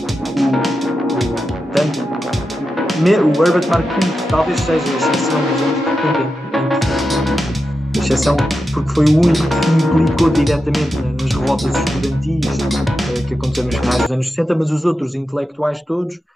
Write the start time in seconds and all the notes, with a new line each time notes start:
Already playing: C#2 B3 C#4 D#5 G#5, riser
0.09 kick, closed hi-hat
0.25 closed hi-hat
0.37 snare
0.53 C#4 D#4 E4 A#4
0.65 snare, closed hi-hat
0.81 F#2, closed hi-hat
0.93 B1
1.09 F#2, closed hi-hat
1.21 kick, cross-stick, closed hi-hat
1.37 C#4 D#4 E4 B4, closed hi-hat
1.49 kick
1.77 snare, closed hi-hat
1.93 B1, closed hi-hat
2.22 cross-stick, closed hi-hat
2.33 C#2 C#5, kick, closed hi-hat
2.50 closed hi-hat
2.77 G#1 C#4 D#4 E4 B4
2.90 snare, closed hi-hat
3.05 C#2, closed hi-hat
3.34 closed hi-hat
3.45 C#2, closed hi-hat
3.62 closed hi-hat
3.73 kick
3.90 C#4 D#4 E4 B4
4.02 B1, snare, closed hi-hat
4.18 closed hi-hat
4.30 kick
4.46 C#2
4.58 kick, closed hi-hat
4.86 snare, closed hi-hat
5.02 C#4 D#4 E4 A#4
5.14 snare, closed hi-hat
5.30 F#2, closed hi-hat
5.42 B1
5.58 C#2, closed hi-hat
5.86 C#4 D#4 E4 B4
5.98 C#4 D#4 E4 B4
6.14 C#4 D#4 E4 A#4
6.54 C#4 D#4 E4 C#5
6.70 C#4 D#4 E4 C#5
6.81 C#2 C#4 D#4 E4 B4, kick, closed hi-hat, crash
6.99 closed hi-hat
7.09 C#2, tambourine
7.26 C#4 D#4 E4 B4, closed hi-hat
7.38 B1, snare, closed hi-hat
7.55 C#2, closed hi-hat
7.94 C#2, closed hi-hat
8.11 closed hi-hat
8.22 cross-stick, tambourine
8.38 C#2 C#4 D#4 E4 B4, kick
8.50 C#2, snare, closed hi-hat
8.67 C#2, closed hi-hat
8.95 closed hi-hat
9.06 closed hi-hat
9.23 C#2, closed hi-hat
9.35 snare, tambourine
9.51 C#4 D#4 E4 A#4, closed hi-hat
9.63 snare, closed hi-hat
9.79 closed hi-hat
9.90 E2
10.07 kick
10.19 kick, cross-stick, closed hi-hat
10.35 C#2 C#4 D#4 E4 B4, closed hi-hat
10.47 kick, tambourine
10.74 E2, snare, closed hi-hat
10.91 C#2, closed hi-hat
11.03 C#2
11.19 cross-stick, closed hi-hat
11.30 C#2, kick, closed hi-hat
11.47 closed hi-hat
11.58 C#2, tambourine
11.74 C#4 D#4 E4 B4, closed hi-hat
11.86 B1, snare, closed hi-hat
12.03 C#2, closed hi-hat
12.42 C#2, closed hi-hat
12.59 closed hi-hat
12.71 cross-stick, tambourine
12.87 C#2 C#4 D#4 E4 B4, kick
12.98 C#2, snare, closed hi-hat
13.15 C#2, closed hi-hat
13.44 closed hi-hat
13.55 closed hi-hat
13.71 C#2, closed hi-hat
13.83 snare
13.91 tambourine
13.99 C#4 D#4 E4 A#4, closed hi-hat